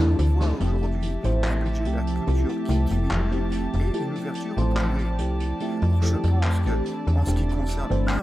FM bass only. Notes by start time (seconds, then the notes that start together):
0.00 E2
0.19 D2
0.61 F1
1.24 A1
1.86 C2
2.28 C2
2.69 C2
2.91 F1
3.11 F1
3.74 F1
4.57 A1
5.19 C2
5.82 F2
6.24 F2
6.65 A1
7.07 E2
7.27 E1
7.91 G1